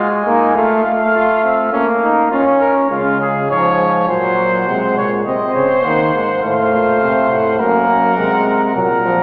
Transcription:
Already playing: G#3 G#5
0.26 A#3 D#4
0.55 A3 F4 F5
0.85 A3
1.15 F4
1.44 C4
1.73 A#3 C#4 F5
2.02 D#4
2.31 C#4 F4 C#5
2.61 A#4
2.90 C#3 G#3 F4 F5
3.21 G#4
3.49 G#2 F3 C#5 G#5
3.57 A#5
3.64 G#5
4.09 A#2 F#3 C5 F#5
4.67 C3 G#3
4.97 A#2 C#5
5.26 C3 C4 C5 D#5
5.54 C#3 C#5
5.84 D#3 A#3 F#5
6.14 G#2
6.42 A2 A3 C5 F5
6.72 A#2
7.01 C3
7.30 A2 F#5
7.58 F#2 A#3 A#4 F#5
7.89 F#2
8.17 C3 G#3
8.75 A#2 F#3 A#4 F#5
9.05 F3

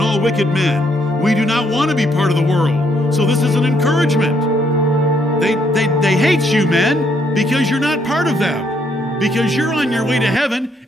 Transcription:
Already playing: D3 A3 F4 C5
1.70 A#3
2.35 A4
7.46 G4
8.84 C3
9.48 E4

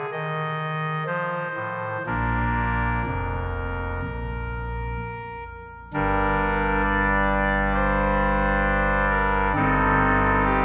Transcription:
0.12 D#3 D#5
1.06 F3 C5
1.55 A2
2.06 A#1 A#2 A#3 D4 A#4
3.06 F1 F2
4.02 A#1
5.93 G1 G2 G3 D4 A#4
6.84 D5
7.75 C5
9.10 A#4
9.55 G1 G2 G3 C4 D#4 A4
10.45 G4

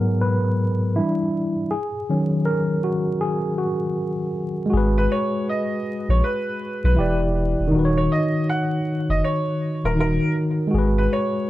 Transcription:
Already playing: G#2 F#3 B3 G#4 A#4
0.21 B4
0.96 E3 G3 D4 E4
1.71 G#4
2.09 D#3 F#3 C#4
2.45 A#4
2.84 F#4
3.21 G#4
3.58 F#4
4.66 G#3
4.70 G#1 F#4 G#4
4.77 B4
4.98 B4
5.12 C#5
5.49 D#5
6.09 A#1 C#5
6.24 B4
6.84 B1 B4
6.95 E1 E3 E4 G4
7.00 D5
7.60 E1
7.67 D#3 D#4
7.73 D#1 F#4
7.79 B4
7.85 C#5
7.97 C#5
8.12 D#5
8.49 F#5
9.09 F#1 D#5
9.24 C#5
9.84 D#1 A#4
9.95 D#3 D#4 F#4
10.00 A#4
10.67 G#3 F#4
10.74 G#1 G#4
10.78 B4
10.98 B4
11.13 C#5

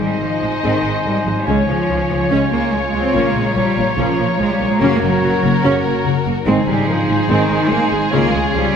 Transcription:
Already playing: G#2 D#4 G#4 C5 D#5 G#5
0.00 G#1 D#3 G3 G#3
0.20 G#1 D#3 F3 D#4
0.42 G#1 D#3 G#3
0.63 G#1 G#2 D#3 G#3 C4 G#4
0.84 G#1 G#3 D#4
1.05 G#1 D#3 G3
1.20 F3
1.25 G#1 G#3 D#4
1.34 G3
1.46 C#2 C#3 G#3 C#4 F4 G#4 C#5
1.68 C#2 F3 G#3
1.89 C#2 F3 F4
2.09 C#2 G#3
2.30 C#2 C#3 G#3 C#4 G#4
2.51 C#2 G#3 A#3 F4
2.72 C#2 F3 G#3
2.87 G#3
2.93 C#2 G#3 F4
3.02 C4
3.13 A#1 A#2 C#3 A#3 C#4 F4 A#5
3.35 A#1 F3 G#3 A#3
3.56 A#1 F3 G3 F4
3.77 A#1 F3 A#3
3.97 A#1 A#2 C#3 F3 A#3 C#4 F4
4.18 A#1 A#3 F4
4.39 A#1 F3 G#3
4.54 G3
4.60 A#1 A#3 F4
4.68 G#3
4.80 F#1 F#2 C#3 A#3 C#4 F#4 A#4 C#5
5.01 F#1 C#3 F#3 A#3
5.22 F#1 F#3 F#4
5.43 F#1 C#3 A#3
5.63 F#1 F#2 C#3 A#3 C#4 F#4
5.85 F#1 A#3 F#4
6.05 F#1 C#3 F#3
6.26 F#1 A#3 F#4
6.46 G#1 G#2 D#3 G#3 C4 D#4 G#4 C5 G#5
6.67 G#1 D#3 G3 G#3
6.87 G#1 D#3 F3 D#4
7.09 G#1 D#3 G#3
7.28 G#1 G#2 D#3 G#3 C4 D#4
7.49 G#1 G#3 D#4
7.70 G#1 D#3 A#3
7.84 G#3
7.91 G#1 G#3 D#4
8.12 C#2 C#3 G#3 A#3 C#4 F4 C#5
8.33 C#2 F3 G#3
8.53 C#2 F3 G3 F4

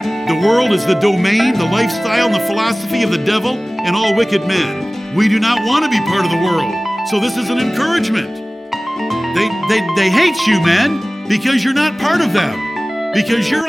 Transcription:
0.02 D3 A3 D4 F#4 F#5
0.26 A3 D4 F#4 F#5 A5
0.40 D3 A3 D4 F#4 C5 E5
0.65 A3 D4 F#4 C5 E5
0.77 C5 E5
1.03 F#5
1.16 D3 A3 D4 F#4
1.40 D4 F#4 F#5 A5
1.44 A3
1.53 E2 B2 E3 G3 D4 E4 F5 A5
1.77 E3 G3 D4 E4 F5 A5
1.90 E3 G3 D4 E4 C5 E5
2.16 E3 G3 D4 E4 C5 E5
2.30 C5 E5
2.54 D5
2.67 E3 G3 D4 E4
2.90 E3 G3 D4 E4
3.05 D3 A3 D4 F#4
3.29 A3 D4 F#4
3.43 D3 A3 D4 F#4
3.66 A3 D4 F#4
3.79 A5
4.04 E5
4.17 D3 A3 D4 D5
4.22 F#4
4.42 A3 D4 F#4
4.55 G2 D3 G3 B3 D4 G4
4.81 G3 B3 D4 G4
4.93 G3 B3 D4 G4
5.18 G3 B3 D4 G4
5.57 A5
5.70 G3 B3 D4 G4 B5
5.82 A5
5.94 G3 B3 D4 G4 A5
6.07 C3 E3 G3 E4 G4 B5
6.19 A5
6.33 G3 E4 G4 A5
6.45 E3 G3 E4 G4 B5
6.58 A5
6.69 G3 E4 G4 A5
6.85 B5
6.98 A5
7.10 G5
7.21 E3 G3 E4 G4
7.46 G3 E4 G4
7.59 D3 F#3 A3 D4 F#4
7.84 A3 D4 F#4
7.97 F#3 A3 D4 F#4
8.22 A3 D4 F#4
8.72 F#3 A3 D4 F#4 A#5
8.87 C6
8.96 A3 D4 F#4 A#5
9.10 E2 B2 E3 G3 E4 F#4 C6
9.24 A#5
9.34 E3 G3 E4 F#4 C6
9.49 E3 G3 E4 F#4 A#5
9.63 C6
9.73 E3 G3 E4 F#4 A#5
9.89 C6
10.02 A#5
10.14 C6
10.23 E3 G3 E4 F#4 A#5
10.39 C6
10.50 E3 G3 E4 F#4 A#5
10.62 G2 D3 G3 B3 D4 G4 D6
10.76 D6
10.86 G3 B3 D4 G4
11.01 G3 B3 D4 G4
11.25 G3 B3 D4 G4
11.75 G3 B3 D4 G4
12.00 G3 B3 D4 G4
12.14 D3 A3 D4 F#4
12.38 A3 D6
12.51 D3 A3 D4 F#4 B5
12.76 A3 D4 F#4 A5
12.89 E5
13.13 D5
13.27 D3 A3 D4 F#4 B4
13.52 A3 D4 F#4 A4

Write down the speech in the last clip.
The world is the domain, the lifestyle, and the philosophy of the devil and all wicked men. We do not want to be part of the world. So this is an encouragement. They, they, they hate you, men, because you're not part of them because you're